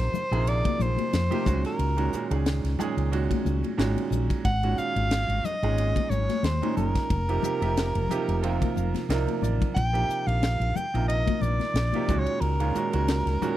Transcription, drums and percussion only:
0.00 ride medium
0.14 hi-hat pedal medium
0.14 low conga medium
0.33 ride medium
0.47 ride medium
0.65 kick medium
0.65 ride medium
0.65 high conga medium
0.79 hi-hat pedal medium
0.79 low conga medium
0.97 ride medium
0.97 high conga medium
1.13 snare medium
1.13 ride medium
1.31 ride medium
1.31 high conga medium
1.46 kick medium
1.46 hi-hat pedal medium
1.46 low conga medium
1.65 snare soft
1.65 ride medium
1.79 ride medium
1.98 ride medium
2.13 hi-hat pedal medium
2.31 ride medium
2.46 snare loud
2.46 ride medium
2.65 snare soft
2.65 ride medium
2.79 hi-hat pedal medium
2.79 low conga medium
2.98 ride medium
3.13 ride medium
3.31 kick medium
3.31 ride medium
3.31 high conga medium
3.46 hi-hat pedal medium
3.46 low conga medium
3.64 ride medium
3.64 high conga medium
3.79 snare medium
3.79 ride medium
3.97 ride soft
3.97 high conga medium
4.12 hi-hat pedal medium
4.12 low conga medium
4.30 kick medium
4.30 ride medium
4.45 kick medium
4.45 ride medium
4.63 ride medium
4.78 hi-hat pedal medium
4.96 ride medium
5.11 snare medium
5.11 ride medium
5.30 ride medium
5.45 hi-hat pedal medium
5.45 low conga medium
5.63 ride soft
5.78 ride medium
5.96 kick medium
5.96 ride soft
5.96 high conga medium
6.11 hi-hat pedal medium
6.11 low conga medium
6.29 snare soft
6.29 ride medium
6.29 high conga medium
6.44 snare medium
6.44 ride medium
6.63 ride medium
6.63 high conga medium
6.77 hi-hat pedal medium
6.77 low conga medium
6.95 kick medium
6.95 snare soft
6.95 ride medium
7.10 kick medium
7.10 ride medium
7.29 ride medium
7.43 hi-hat pedal medium
7.43 low conga medium
7.62 ride medium
7.77 snare loud
7.77 ride medium
7.95 ride medium
8.09 hi-hat pedal medium
8.09 low conga medium
8.29 ride medium
8.44 ride medium
8.61 kick medium
8.61 ride medium
8.61 high conga medium
8.76 hi-hat pedal medium
8.76 low conga medium
8.95 snare soft
8.95 ride medium
8.95 high conga medium
9.10 snare medium
9.10 ride medium
9.28 ride medium
9.28 high conga soft
9.42 hi-hat pedal medium
9.42 low conga medium
9.61 kick medium
9.61 ride soft
9.61 low conga medium
9.77 kick medium
9.77 ride medium
9.95 ride soft
10.10 hi-hat pedal medium
10.28 ride medium
10.43 snare loud
10.43 ride medium
10.61 ride soft
10.76 hi-hat pedal medium
10.76 low conga medium
10.95 ride soft
11.10 ride medium
11.27 kick medium
11.27 ride soft
11.27 high conga medium
11.41 hi-hat pedal medium
11.41 low conga medium
11.60 snare soft
11.60 ride soft
11.60 high conga medium
11.76 snare medium
11.76 ride medium
11.93 ride soft
11.93 high conga medium
12.08 kick medium
12.08 hi-hat pedal medium
12.08 low conga medium
12.27 ride medium
12.42 ride medium
12.60 ride medium
12.75 hi-hat pedal medium
12.93 ride medium
13.08 snare loud
13.08 ride medium
13.27 snare soft
13.27 ride medium
13.42 hi-hat pedal medium
13.42 low conga medium

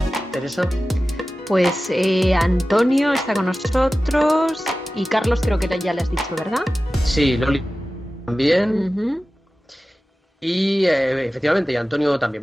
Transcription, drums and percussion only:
0.15 clap loud
0.15 closed hi-hat medium
0.34 cross-stick medium
0.34 closed hi-hat medium
0.52 closed hi-hat medium
0.63 kick loud
0.63 cross-stick medium
0.71 closed hi-hat medium
0.90 kick loud
0.90 closed hi-hat medium
1.09 closed hi-hat medium
1.19 cross-stick medium
1.28 closed hi-hat medium
1.47 closed hi-hat medium
1.66 clap loud
1.66 closed hi-hat medium
1.84 closed hi-hat medium
2.03 closed hi-hat medium
2.22 kick loud
2.22 closed hi-hat medium
2.41 kick loud
2.41 closed hi-hat medium
2.60 closed hi-hat medium
2.70 cross-stick medium
2.79 closed hi-hat medium
2.98 closed hi-hat medium
3.17 clap loud
3.17 closed hi-hat medium
3.35 cross-stick medium
3.35 closed hi-hat medium
3.54 closed hi-hat medium
3.65 kick medium
3.65 cross-stick medium
3.73 closed hi-hat medium
3.92 kick loud
3.92 closed hi-hat medium
4.11 closed hi-hat medium
4.21 cross-stick medium
4.30 closed hi-hat medium
4.49 closed hi-hat medium
4.68 clap loud
4.68 closed hi-hat medium
4.86 closed hi-hat medium
5.05 closed hi-hat medium
5.24 kick loud
5.24 closed hi-hat medium
5.43 kick loud
5.43 closed hi-hat medium
5.62 closed hi-hat medium
5.72 cross-stick medium
5.81 closed hi-hat medium
6.00 kick medium
6.00 closed hi-hat medium
6.19 clap loud
6.19 closed hi-hat medium
6.37 cross-stick medium
6.37 closed hi-hat medium
6.56 closed hi-hat medium
6.67 kick loud
6.67 cross-stick medium
6.75 closed hi-hat medium
6.94 kick loud
6.94 crash medium

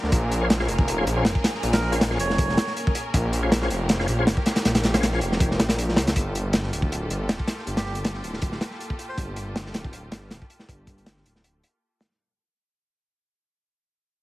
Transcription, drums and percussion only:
0.04 snare soft
0.12 kick loud
0.12 closed hi-hat medium
0.32 closed hi-hat medium
0.50 snare loud
0.50 closed hi-hat medium
0.60 snare medium
0.68 closed hi-hat medium
0.79 kick loud
0.88 closed hi-hat medium
1.07 closed hi-hat medium
1.25 snare loud
1.25 closed hi-hat medium
1.35 kick loud
1.44 snare loud
1.44 closed hi-hat medium
1.55 snare soft
1.63 closed hi-hat medium
1.73 snare loud
1.73 closed hi-hat medium
1.81 snare soft
1.92 closed hi-hat medium
2.01 snare loud
2.01 closed hi-hat loud
2.10 snare soft
2.19 closed hi-hat medium
2.30 snare soft
2.38 kick loud
2.38 closed hi-hat medium
2.49 snare soft
2.57 snare loud
2.57 closed hi-hat medium
2.67 snare soft
2.77 closed hi-hat medium
2.87 kick medium
2.95 closed hi-hat medium
3.14 kick loud
3.14 closed hi-hat medium
3.33 closed hi-hat medium
3.52 snare loud
3.52 closed hi-hat medium
3.62 snare medium
3.70 closed hi-hat medium
3.89 snare loud
3.89 closed hi-hat medium
4.00 snare medium
4.08 closed hi-hat medium
4.27 snare loud
4.27 closed hi-hat medium
4.37 kick loud
4.46 snare loud
4.46 closed hi-hat medium
4.56 snare loud
4.56 closed hi-hat medium
4.65 snare loud
4.65 closed hi-hat medium
4.75 snare loud
4.75 closed hi-hat medium
4.83 snare loud
4.83 closed hi-hat medium
4.94 snare loud
4.94 closed hi-hat medium
5.03 snare loud
5.03 closed hi-hat medium
5.13 snare soft
5.21 closed hi-hat medium
5.32 snare soft
5.40 kick loud
5.40 closed hi-hat medium
5.51 snare soft
5.59 snare loud
5.59 closed hi-hat medium
5.69 snare loud
5.69 closed hi-hat medium
5.78 closed hi-hat medium
5.89 snare soft
5.96 snare loud
5.96 closed hi-hat medium
6.07 snare loud
6.07 closed hi-hat medium
6.16 kick loud
6.16 closed hi-hat medium
6.35 closed hi-hat medium
6.53 snare loud
6.53 closed hi-hat medium
6.63 snare soft
6.73 closed hi-hat medium
6.82 kick medium
6.92 closed hi-hat medium
7.10 closed hi-hat medium
7.29 snare loud
7.29 closed hi-hat medium
7.39 kick medium
7.47 snare loud
7.47 closed hi-hat medium
7.58 snare soft
7.67 closed hi-hat medium
7.77 snare loud
7.77 closed hi-hat medium
7.86 snare soft
7.95 closed hi-hat medium
8.04 snare loud
8.04 closed hi-hat medium
8.14 snare soft
8.24 closed hi-hat medium
8.34 snare soft
8.42 kick loud
8.42 closed hi-hat medium
8.52 snare soft
8.61 snare loud
8.61 closed hi-hat medium
8.71 snare soft
8.80 closed hi-hat medium
8.90 kick medium
8.99 closed hi-hat medium
9.18 kick loud
9.18 closed hi-hat medium
9.36 closed hi-hat medium
9.56 snare loud
9.56 closed hi-hat medium
9.66 snare medium
9.74 snare loud
9.74 closed hi-hat medium
9.84 kick medium
9.93 closed hi-hat medium
10.12 snare loud
10.12 closed hi-hat medium
10.31 snare loud
10.31 closed hi-hat medium
10.42 kick medium
10.50 closed hi-hat medium
10.59 snare medium
10.69 kick medium
10.69 closed hi-hat medium
10.87 kick medium
10.87 closed hi-hat medium
10.98 closed hi-hat soft
11.06 snare loud
11.06 closed hi-hat medium
11.17 snare soft
11.26 closed hi-hat medium
11.36 snare soft
11.44 closed hi-hat medium
11.64 closed hi-hat medium
12.01 snare loud
12.01 closed hi-hat medium
12.11 snare soft

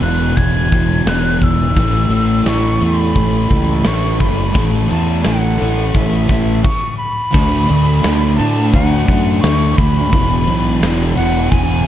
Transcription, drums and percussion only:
0.03 crash medium
0.37 kick medium
0.37 crash medium
0.72 kick medium
0.72 crash medium
1.07 snare loud
1.07 crash medium
1.41 kick medium
1.41 crash medium
1.76 kick loud
1.76 crash medium
2.11 crash medium
2.46 snare loud
2.46 crash medium
2.81 crash medium
3.15 kick medium
3.15 crash medium
3.50 kick medium
3.50 crash medium
3.84 snare loud
3.84 crash medium
4.20 kick medium
4.20 crash medium
4.54 kick loud
4.54 crash medium
4.91 crash medium
5.24 snare loud
5.24 crash medium
5.60 crash medium
5.95 kick medium
5.95 crash medium
6.29 kick medium
6.29 crash medium
6.64 kick loud
6.64 crash loud
7.34 kick loud
7.34 crash loud
7.34 crash medium
7.70 crash medium
8.04 snare loud
8.04 crash medium
8.39 crash medium
8.73 kick medium
8.73 crash medium
9.08 kick medium
9.08 crash medium
9.43 snare loud
9.43 crash medium
9.78 kick medium
9.78 crash medium
10.13 kick loud
10.13 crash loud
10.47 crash medium
10.83 snare loud
10.83 crash medium
11.17 crash medium
11.52 kick medium
11.52 crash medium

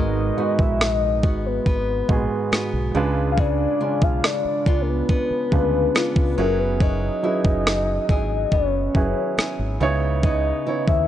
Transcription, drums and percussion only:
0.59 kick medium
0.81 cross-stick loud
1.23 kick medium
1.66 kick medium
2.09 kick medium
2.53 cross-stick loud
3.38 kick loud
4.02 kick medium
4.24 cross-stick loud
4.66 kick medium
5.09 kick medium
5.52 kick medium
5.96 cross-stick loud
6.16 kick loud
6.80 kick loud
7.45 kick medium
7.67 cross-stick loud
8.09 kick medium
8.52 kick medium
8.95 kick medium
9.39 cross-stick loud
10.23 kick loud
10.88 kick medium

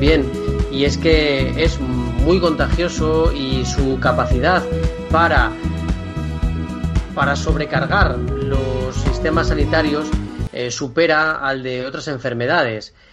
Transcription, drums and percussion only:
0.06 kick loud
0.06 closed hi-hat medium
0.06 low conga medium
0.22 snare soft
0.22 closed hi-hat soft
0.33 closed hi-hat medium
0.33 muted conga soft
0.33 high conga medium
0.48 closed hi-hat soft
0.60 kick loud
0.60 snare loud
0.60 clap medium
0.60 muted conga soft
0.74 high conga medium
0.86 closed hi-hat medium
0.86 muted conga soft
0.86 high conga medium
0.86 low conga medium
1.00 closed hi-hat soft
1.12 kick loud
1.12 closed hi-hat medium
1.12 muted conga soft
1.39 closed hi-hat medium
1.39 muted conga soft
1.39 high conga medium
1.53 closed hi-hat soft
1.65 kick loud
1.65 snare loud
1.65 clap medium
1.81 closed hi-hat soft
1.92 open hi-hat medium
1.92 muted conga soft
1.92 low conga medium
2.06 closed hi-hat soft
2.19 kick medium
2.19 closed hi-hat medium
2.19 muted conga soft
2.19 low conga medium
2.34 closed hi-hat soft
2.44 closed hi-hat medium
2.44 high conga medium
2.60 closed hi-hat soft
2.72 kick loud
2.72 snare loud
2.72 clap medium
2.72 muted conga soft
2.85 high conga medium
2.98 closed hi-hat soft
2.98 muted conga soft
2.98 high conga medium
2.98 low conga medium
3.14 closed hi-hat soft
3.25 kick medium
3.25 closed hi-hat medium
3.25 muted conga soft
3.51 closed hi-hat soft
3.51 muted conga soft
3.51 high conga medium
3.66 closed hi-hat soft
3.78 kick loud
3.78 snare loud
3.78 clap medium
4.04 open hi-hat medium
4.04 muted conga soft
4.04 low conga medium
4.19 closed hi-hat soft
4.30 kick loud
4.30 closed hi-hat medium
4.30 low conga medium
4.57 closed hi-hat medium
4.57 muted conga soft
4.57 high conga medium
4.72 closed hi-hat soft
4.84 kick loud
4.84 snare loud
4.84 clap medium
4.98 closed hi-hat soft
4.98 high conga medium
5.10 closed hi-hat medium
5.10 high conga medium
5.10 low conga medium
5.25 closed hi-hat soft
5.37 kick loud
5.37 closed hi-hat medium
5.63 closed hi-hat medium
5.63 muted conga soft
5.63 high conga medium
5.77 closed hi-hat soft
5.89 kick loud
5.89 snare loud
5.89 clap medium
6.16 open hi-hat medium
6.16 muted conga soft
6.16 low conga medium
6.30 closed hi-hat soft
6.42 kick medium
6.42 closed hi-hat medium
6.42 muted conga soft
6.42 low conga medium
6.69 closed hi-hat medium
6.69 muted conga soft
6.69 high conga medium
6.83 closed hi-hat soft
6.96 kick loud
6.96 snare loud
6.96 clap medium
6.96 muted conga soft
7.10 closed hi-hat soft
7.10 high conga medium
7.22 closed hi-hat medium
7.22 muted conga soft
7.22 high conga medium
7.22 low conga medium
7.38 closed hi-hat soft
7.48 kick medium
7.48 snare medium
7.48 muted conga soft
7.75 high tom medium
7.75 muted conga soft
7.75 high conga medium
7.90 high tom medium
8.01 kick loud
8.01 mid tom medium
8.01 muted conga soft
8.27 floor tom medium
8.27 muted conga soft
8.27 low conga medium
8.42 floor tom medium
8.53 kick medium
8.53 crash medium
8.53 low conga medium
8.80 closed hi-hat medium
8.80 muted conga soft
8.80 high conga medium
8.94 closed hi-hat soft
9.07 kick loud
9.07 snare loud
9.07 clap medium
9.21 closed hi-hat soft
9.21 high conga medium
9.33 closed hi-hat soft
9.33 muted conga soft
9.33 high conga medium
9.33 low conga medium
9.48 kick medium
9.48 closed hi-hat soft
9.60 kick loud
9.60 closed hi-hat medium
9.86 closed hi-hat medium
9.86 high conga medium
10.01 closed hi-hat soft
10.13 kick loud
10.13 snare loud
10.13 clap medium
10.28 closed hi-hat soft
10.39 open hi-hat medium
10.39 muted conga soft
10.39 high conga medium
10.39 low conga medium

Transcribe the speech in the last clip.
bien y es que es muy contagioso y su capacidad para, para sobrecargar los sistemas sanitarios eh, supera al de otras enfermedades.